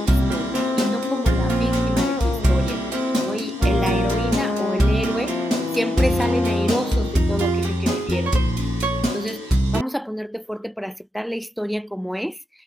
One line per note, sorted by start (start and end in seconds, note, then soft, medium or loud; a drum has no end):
0.07 0.27 C2 loud
0.07 0.52 G3 loud
0.07 0.28 A#3 medium
0.07 0.28 C4 medium
0.07 0.29 C4 medium
0.07 0.28 E4 medium
0.07 0.28 G4 medium
0.07 kick loud
0.07 ride medium
0.30 0.51 A#3 loud
0.30 0.51 C4 medium
0.30 0.51 E4 medium
0.30 0.53 E4 medium
0.30 0.51 G4 loud
0.30 ride medium
0.53 1.15 A#3 medium
0.53 1.21 C4 loud
0.53 0.97 C4 medium
0.53 1.16 C4 medium
0.53 1.15 E4 medium
0.53 1.15 G4 loud
0.53 snare soft
0.53 ride medium
0.78 snare loud
0.78 ride medium
1.02 1.24 C#4 medium
1.02 ride medium
1.25 1.99 A#1 loud
1.25 1.46 A#3 medium
1.25 1.99 C4 loud
1.25 1.46 C4 medium
1.25 1.47 C#4 medium
1.25 1.46 C#4 medium
1.25 1.46 F4 medium
1.25 kick loud
1.25 ride medium
1.49 1.92 A#3 medium
1.49 1.70 A#3 loud
1.49 1.70 C4 medium
1.49 1.70 C#4 medium
1.49 1.70 F4 loud
1.49 ride medium
1.72 2.33 A#3 medium
1.72 2.33 C4 medium
1.72 2.33 C#4 medium
1.72 2.33 G4 medium
1.72 snare soft
1.72 ride medium
1.97 2.19 C#4 medium
1.97 2.21 C#4 loud
1.97 snare loud
1.97 ride medium
2.20 2.45 A#3 loud
2.20 2.42 F4 medium
2.20 kick medium
2.20 snare soft
2.20 ride medium
2.43 2.63 C2 medium
2.43 2.93 G3 medium
2.43 2.64 A#3 medium
2.43 2.64 C4 medium
2.43 2.66 C4 medium
2.43 2.64 E4 medium
2.43 2.64 G4 loud
2.43 kick loud
2.43 ride medium
2.68 2.88 A#3 medium
2.68 2.88 C4 medium
2.68 2.89 E4 medium
2.68 2.88 E4 medium
2.68 2.88 G4 medium
2.68 ride medium
2.92 3.52 A#3 medium
2.92 3.34 C4 medium
2.92 3.35 C4 medium
2.92 3.52 C4 medium
2.92 3.52 E4 medium
2.92 3.52 G4 loud
2.92 ride medium
3.15 snare loud
3.15 ride medium
3.38 3.60 C#4 medium
3.38 ride medium
3.60 4.35 A#1 loud
3.60 4.34 A#3 loud
3.60 3.82 A#3 loud
3.60 3.82 C4 medium
3.60 3.82 C#4 medium
3.60 3.83 C#4 medium
3.60 3.82 F4 loud
3.60 kick loud
3.60 ride medium
3.86 4.06 A#3 loud
3.86 4.06 C4 medium
3.86 4.06 C#4 medium
3.86 4.06 F4 loud
3.86 ride medium
4.09 4.70 A#3 medium
4.09 4.70 C4 medium
4.09 4.70 C#4 medium
4.09 4.70 F4 medium
4.09 ride medium
4.32 4.81 G#3 loud
4.32 4.54 C#4 medium
4.32 snare loud
4.32 ride medium
4.56 4.78 F4 medium
4.56 ride medium
4.79 4.98 C2 loud
4.79 5.28 G3 loud
4.79 5.00 A#3 loud
4.79 5.01 C4 medium
4.79 5.00 C4 medium
4.79 5.00 E4 medium
4.79 5.00 G4 loud
4.79 kick loud
4.79 ride medium
5.03 5.24 A#3 loud
5.03 5.23 C4 medium
5.03 5.24 E4 medium
5.03 5.25 E4 medium
5.03 5.24 G4 medium
5.03 ride medium
5.27 5.51 F3 medium
5.27 5.87 A#3 loud
5.27 5.69 C4 medium
5.27 5.87 C4 medium
5.27 5.87 E4 medium
5.27 5.87 G4 medium
5.27 ride medium
5.49 5.98 E3 loud
5.49 snare loud
5.49 ride medium
5.74 5.95 C#4 medium
5.74 ride medium
5.97 6.70 F2 loud
5.97 6.70 F3 medium
5.97 6.17 G#3 loud
5.97 6.17 C4 medium
5.97 6.17 D#4 medium
5.97 6.18 D#4 medium
5.97 6.17 G4 loud
5.97 kick loud
5.97 ride medium
6.19 6.40 G#3 loud
6.19 6.40 C4 medium
6.19 6.63 C4 medium
6.19 6.40 D#4 medium
6.19 6.40 G4 medium
6.19 ride medium
6.44 7.04 G#3 medium
6.44 7.04 C4 medium
6.44 7.04 D#4 medium
6.44 7.05 G4 medium
6.44 ride medium
6.67 7.15 D#3 medium
6.67 6.89 D#4 medium
6.67 snare loud
6.67 ride medium
6.91 7.13 F4 medium
6.91 kick medium
6.91 ride medium
7.14 7.88 F2 loud
7.14 7.38 D#4 medium
7.14 7.36 F4 medium
7.14 kick loud
7.14 ride medium
7.38 7.64 F4 medium
7.38 7.60 G4 medium
7.38 ride medium
7.61 7.83 F4 medium
7.61 7.88 G4 medium
7.61 ride medium
7.86 8.07 D#4 medium
7.86 8.09 G#4 medium
7.86 snare loud
7.86 ride medium
8.08 8.27 F2 medium
8.08 8.30 F4 medium
8.08 8.28 A#4 medium
8.08 ride medium
8.26 8.33 C#5 medium
8.32 9.06 A#1 medium
8.32 8.54 D#4 medium
8.32 8.82 C5 medium
8.32 kick loud
8.32 ride medium
8.56 8.99 C#4 medium
8.56 ride medium
8.80 9.25 C#5 loud
8.80 ride medium
9.04 snare loud
9.04 ride medium
9.27 9.48 D#4 medium
9.27 ride medium
9.51 9.81 C2 medium
9.51 9.72 E4 medium
9.51 kick loud
9.51 ride medium
9.74 9.81 E4 medium
9.74 9.81 G4 medium
9.74 ride medium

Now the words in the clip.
tu historia y no como la víctima de tu historia. ¿no? Y la heroína o el héroe siempre salen airosos de todo aquello que vivieron. Entonces, vamos a ponerte fuerte para aceptar la historia como es,